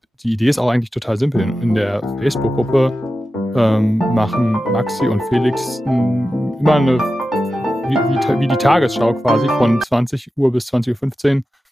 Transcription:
1.35 1.64 F2 medium
1.35 1.55 A3 soft
1.69 1.88 A3 soft
1.69 1.88 C4 soft
1.69 1.88 F4 soft
2.02 2.30 C2 medium
2.35 2.61 C#2 medium
2.35 2.62 C#3 medium
2.68 2.97 C3 medium
2.68 2.88 E4 soft
3.02 3.20 A#3 soft
3.02 3.20 C#4 soft
3.02 3.21 E4 soft
3.34 3.63 G2 medium
3.68 3.86 A#3 soft
3.68 3.86 C#4 soft
3.68 3.87 E4 soft
4.01 4.29 F2 medium
4.01 4.20 A3 soft
4.01 4.32 A4 medium
4.01 4.32 F5 soft
4.01 4.34 A5 medium
4.33 4.51 A3 soft
4.33 4.52 C4 soft
4.33 4.52 F4 soft
4.33 4.53 D5 soft
4.33 4.54 D6 medium
4.54 4.67 C5 soft
4.54 4.67 C6 medium
4.65 4.94 G2 medium
4.65 4.86 B3 soft
4.65 4.86 B4 medium
4.65 4.87 B5 medium
4.87 4.99 A4 soft
4.87 5.00 A5 medium
4.99 5.18 G3 soft
4.99 5.18 B3 soft
4.99 5.18 F4 soft
4.99 5.19 B4 soft
4.99 5.20 B5 medium
5.20 5.33 A4 soft
5.20 5.33 A5 medium
5.33 5.61 C3 medium
5.33 5.52 E4 soft
5.33 5.52 G4 medium
5.33 5.53 G5 medium
5.53 5.85 A4 medium
5.53 5.86 A5 medium
5.67 5.85 A#3 soft
5.67 5.85 C4 soft
5.67 5.85 E4 soft
5.87 6.49 G4 soft
5.87 6.49 E5 medium
5.87 6.53 G5 medium
5.98 6.27 G2 medium
6.32 6.50 A#3 soft
6.32 6.50 C4 soft
6.32 6.51 E4 soft
6.66 6.93 F2 medium
6.66 6.85 A3 medium
6.66 6.97 A4 medium
6.66 6.96 F5 medium
6.66 6.98 A5 medium
6.99 7.17 A3 soft
6.99 7.17 C4 soft
6.99 7.17 F4 soft
6.99 7.18 D5 medium
6.99 7.19 D6 medium
7.20 7.31 C5 medium
7.20 7.32 C6 medium
7.32 7.59 G2 medium
7.32 7.51 A4 medium
7.32 7.52 A5 medium
7.53 7.64 G4 soft
7.53 7.65 G5 medium
7.64 7.82 A#3 soft
7.64 7.82 C4 soft
7.64 7.83 E4 soft
7.64 7.84 A4 medium
7.64 7.84 A5 medium
7.83 7.96 G4 medium
7.83 7.97 G5 medium
7.96 8.24 A2 medium
7.96 8.16 F4 medium
7.96 8.17 F5 loud
8.16 8.48 G4 medium
8.16 8.50 G5 medium
8.29 8.48 A3 soft
8.29 8.48 C4 soft
8.29 8.48 F4 soft
8.50 8.94 F4 medium
8.50 9.13 C5 medium
8.50 9.16 F5 medium
8.62 8.91 A2 medium
8.95 9.14 A3 soft
8.95 9.14 C4 medium
8.95 9.14 F4 medium
9.28 9.57 D3 medium
9.28 9.48 F#4 medium
9.28 9.48 C5 medium
9.28 9.49 C6 loud
9.48 9.80 D5 medium
9.48 9.80 A5 medium
9.48 9.81 D6 medium
9.60 9.78 A3 soft
9.60 9.79 C4 soft
9.60 9.79 F#4 soft

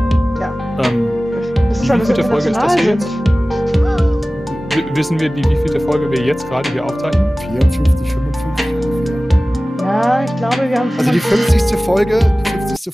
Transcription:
0.00 0.10 G1 loud
0.00 7.57 D3 medium
0.00 3.70 G3 medium
0.00 0.82 A#3 medium
0.00 3.70 A#3 medium
0.00 1.79 F4 medium
0.00 1.56 C5 loud
0.00 0.99 D5 medium
0.11 1.52 G1 loud
0.11 kick loud
0.35 1.31 A#4 medium
0.59 1.55 G5 medium
0.84 1.79 A#3 medium
0.84 2.96 A#4 medium
0.84 clap loud
1.07 2.53 F4 medium
1.32 2.28 A#4 medium
1.56 3.22 G1 loud
1.56 3.01 C5 medium
1.56 2.52 G5 medium
1.56 kick medium
1.80 2.76 A#3 loud
1.80 3.72 G4 medium
2.05 3.89 D5 medium
2.29 3.24 A#4 medium
2.53 3.49 G5 medium
2.77 3.74 A#3 medium
2.77 clap loud
3.01 3.74 F4 medium
3.01 3.73 C5 medium
3.26 3.72 G1 loud
3.26 3.74 A#4 medium
3.26 kick loud
3.50 4.77 A#4 medium
3.50 3.74 G5 medium
3.74 3.97 F1 loud
3.74 11.44 F3 medium
3.74 7.57 C4 medium
3.74 4.69 D4 loud
3.74 7.57 F4 medium
3.74 5.71 C5 medium
3.74 kick loud
3.74 closed hi-hat medium
3.98 5.39 F1 loud
3.98 kick medium
3.98 closed hi-hat medium
4.22 5.18 D5 medium
4.22 closed hi-hat medium
4.47 5.43 A5 medium
4.47 closed hi-hat medium
4.71 5.66 D4 medium
4.71 5.50 A4 medium
4.71 clap loud
4.71 closed hi-hat medium
4.95 6.40 F4 medium
4.95 closed hi-hat medium
5.19 6.15 D5 medium
5.19 closed hi-hat medium
5.43 7.09 F1 loud
5.43 7.56 A#4 medium
5.43 6.39 A5 medium
5.43 kick medium
5.43 closed hi-hat medium
5.68 6.64 D4 medium
5.68 closed hi-hat medium
5.92 7.60 C5 medium
5.92 closed hi-hat medium
6.16 7.11 D5 medium
6.16 closed hi-hat medium
6.40 7.36 A5 medium
6.40 closed hi-hat medium
6.64 7.61 D4 medium
6.64 clap loud
6.64 closed hi-hat medium
6.89 7.61 F4 medium
6.89 8.73 D5 medium
6.89 closed hi-hat medium
7.13 7.59 F1 loud
7.13 7.61 D5 medium
7.13 kick loud
7.13 closed hi-hat medium
7.37 7.61 A5 medium
7.37 closed hi-hat medium
7.61 7.85 A#1 loud
7.61 11.45 C3 medium
7.61 11.45 A#3 medium
7.61 8.57 C4 medium
7.61 11.45 D4 medium
7.61 9.30 C5 loud
7.61 kick loud
7.61 closed hi-hat medium
7.85 9.27 A#1 loud
7.85 kick medium
7.85 closed hi-hat medium
8.10 9.04 C5 medium
8.10 closed hi-hat medium
8.34 9.29 A5 medium
8.34 closed hi-hat medium
8.58 9.54 C4 medium
8.58 10.70 A#4 medium
8.58 clap loud
8.58 closed hi-hat medium
8.82 10.27 D4 medium
8.82 closed hi-hat medium
9.06 10.02 C5 medium
9.06 closed hi-hat medium
9.30 9.54 A#1 loud
9.30 10.75 C5 medium
9.30 10.26 A5 medium
9.30 kick medium
9.30 closed hi-hat medium
9.55 10.50 C4 loud
9.55 closed hi-hat medium
9.79 11.64 D5 medium
9.79 closed hi-hat medium
10.03 10.98 C5 medium
10.03 closed hi-hat medium
10.27 11.23 A5 medium
10.27 closed hi-hat medium
10.51 11.48 C4 medium
10.51 clap loud
10.51 closed hi-hat medium
10.51 reverse cymbal medium
10.76 11.48 D4 medium
10.76 12.74 C5 medium
10.76 closed hi-hat medium
11.00 11.48 C5 medium
11.00 closed hi-hat medium
11.24 12.76 A#4 medium
11.24 11.48 A5 medium
11.24 closed hi-hat medium
11.30 closed hi-hat medium
11.36 closed hi-hat medium
11.42 closed hi-hat medium
11.48 12.18 G#1 loud
11.48 12.76 D#3 medium
11.48 12.76 G#3 medium
11.48 12.44 G#3 medium
11.48 12.76 C4 medium
11.48 12.50 G#4 loud
11.48 12.76 G5 medium
11.48 kick loud
11.48 closed hi-hat medium
11.73 closed hi-hat medium
11.97 12.76 G4 medium
11.97 closed hi-hat medium
12.21 12.76 G#1 loud
12.21 12.76 G5 medium
12.21 kick loud
12.21 closed hi-hat medium
12.44 12.76 G#3 medium
12.44 12.76 G4 medium
12.44 clap loud
12.44 closed hi-hat medium
12.70 12.76 C4 medium
12.70 closed hi-hat medium

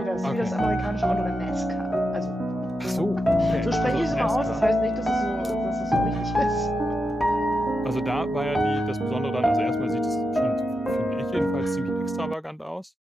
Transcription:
0.00 0.54 F#2 soft
0.00 0.14 F#3 soft
0.00 0.40 A#3 soft
0.00 0.61 C#4 soft
0.00 0.61 F5 medium
0.00 0.59 F#5 medium
0.00 0.59 G#5 medium
0.00 0.61 A#5 medium
0.14 0.60 F#3 soft
0.59 3.23 B1 soft
0.59 1.04 F#5 medium
1.03 1.76 F#3 soft
1.03 1.93 F5 medium
1.49 2.21 C#4 soft
1.92 2.66 F#3 soft
1.92 2.82 D#5 soft
2.40 3.10 B3 soft
2.84 3.27 F#3 soft
3.26 5.87 A1 soft
3.26 3.71 E5 medium
3.72 4.43 A3 soft
3.72 4.61 F#5 medium
4.20 4.88 C#4 soft
4.62 5.31 A3 soft
4.62 5.04 E5 medium
5.06 5.75 B3 soft
5.06 5.92 F#5 medium
5.50 5.92 A3 soft
5.92 8.52 A#1 soft
5.92 6.35 G5 medium
6.35 7.05 G#3 soft
6.35 7.22 G#5 medium
6.80 7.49 D4 soft
7.21 7.93 G#3 soft
7.21 8.55 A#5 medium
7.67 8.38 C4 soft
8.12 8.56 G#3 soft
8.55 11.33 G#2 soft
8.55 9.45 F#5 medium
9.01 9.73 A#3 soft
9.44 10.19 D#4 soft
9.44 10.37 F5 medium
9.90 10.66 A#3 soft
10.36 11.16 C4 soft
10.36 10.86 D#5 medium
10.86 11.38 A#3 soft
10.86 11.37 C5 medium
11.34 12.34 F#2 soft
11.34 12.34 A#4 medium
11.88 12.34 A#3 soft

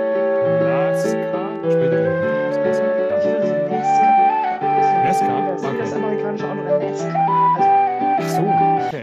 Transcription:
0.00 0.42 A3 medium
0.00 0.13 E4 medium
0.00 0.14 G4 medium
0.00 0.14 C#5 medium
0.00 1.35 C#5 loud
0.14 0.54 E4 medium
0.14 0.55 G4 medium
0.14 0.55 C#5 medium
0.45 1.01 E3 medium
0.60 1.00 E4 medium
0.60 1.00 G4 medium
0.60 1.00 C#5 medium
1.04 1.60 A3 medium
1.04 1.21 E4 medium
1.04 1.22 G4 medium
1.04 1.22 C#5 medium
1.33 1.88 E4 medium
1.33 1.88 G4 medium
1.33 1.88 C#5 medium
1.63 2.20 E3 medium
1.63 2.07 B4 medium
1.91 2.11 E4 medium
1.91 2.11 G4 medium
1.91 2.12 C#5 medium
2.05 2.53 C5 medium
2.22 2.79 D3 medium
2.22 2.62 A3 medium
2.22 2.63 D4 soft
2.22 2.63 F#4 medium
2.51 3.11 C#5 medium
2.64 2.80 A3 medium
2.64 2.91 D4 medium
2.64 2.91 F#4 medium
2.81 2.96 A3 medium
2.97 3.22 A3 medium
2.97 3.22 D4 medium
2.97 3.23 F#4 medium
3.10 3.69 D5 medium
3.24 3.35 A3 medium
3.24 3.36 D4 medium
3.24 3.36 F#4 medium
3.42 3.98 D3 medium
3.42 3.67 A3 medium
3.42 3.67 D4 medium
3.42 3.67 F#4 medium
3.70 4.00 A3 medium
3.70 4.11 D4 soft
3.70 4.11 F#4 medium
3.70 3.85 F#5 medium
3.84 4.31 G5 loud
4.01 4.15 A3 medium
4.17 4.56 A3 medium
4.17 4.56 D4 medium
4.17 4.56 F#4 medium
4.30 4.46 A5 medium
4.44 4.60 F#5 medium
4.60 5.17 D3 medium
4.60 4.71 B3 medium
4.60 4.71 G4 medium
4.60 4.71 A4 medium
4.60 5.46 G5 medium
4.77 5.16 B3 medium
4.77 5.16 G4 medium
4.77 5.16 A4 medium
5.20 5.76 D3 medium
5.20 5.60 B3 medium
5.20 5.60 G4 medium
5.20 5.60 A4 medium
5.62 5.88 B3 medium
5.62 5.89 G4 medium
5.62 5.89 A4 medium
5.79 6.36 D3 medium
5.95 6.35 B3 medium
5.95 6.35 G4 medium
5.95 6.35 A4 medium
6.39 6.95 D3 medium
6.39 6.67 B3 medium
6.39 6.67 G4 medium
6.39 6.67 A4 medium
6.69 6.76 D5 medium
6.81 7.07 B3 medium
6.81 7.08 D4 medium
6.81 7.08 G4 medium
6.99 7.55 E3 medium
6.99 7.17 E5 medium
7.15 7.29 G5 medium
7.27 7.45 B3 soft
7.27 7.45 D4 medium
7.27 7.45 G4 medium
7.27 7.57 B5 loud
7.58 8.15 B2 medium
7.58 7.98 B3 medium
7.58 7.98 D4 medium
7.58 7.98 G4 medium
7.58 7.89 G5 medium
7.87 8.02 F#5 medium
8.00 8.12 B3 medium
8.00 8.12 D4 medium
8.00 8.12 G4 medium
8.00 8.20 G5 medium
8.18 8.74 E3 medium
8.18 8.45 B3 medium
8.18 8.46 D4 medium
8.18 8.46 G4 medium
8.18 8.33 E5 medium
8.33 8.39 F#5 medium
8.46 8.79 G5 medium
8.60 8.86 B3 medium
8.60 8.86 D4 medium
8.60 8.86 G4 medium
8.77 8.91 B2 medium
8.77 8.91 F#5 medium

